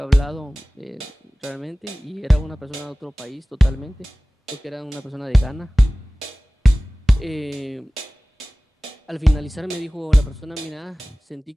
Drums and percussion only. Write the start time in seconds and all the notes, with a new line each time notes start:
0.12 kick, closed hi-hat
0.56 closed hi-hat
1.00 closed hi-hat
1.43 closed hi-hat
1.87 closed hi-hat
2.30 kick, closed hi-hat
2.74 closed hi-hat
3.18 closed hi-hat
3.61 kick, closed hi-hat
4.04 closed hi-hat
4.48 closed hi-hat
4.92 closed hi-hat
5.35 kick, closed hi-hat
5.79 kick, closed hi-hat
6.21 closed hi-hat
6.66 kick, closed hi-hat
7.09 kick, closed hi-hat
7.52 closed hi-hat
7.97 closed hi-hat
8.40 closed hi-hat
8.84 closed hi-hat
9.27 kick, closed hi-hat
9.70 closed hi-hat
10.13 kick, closed hi-hat
10.57 closed hi-hat
11.00 closed hi-hat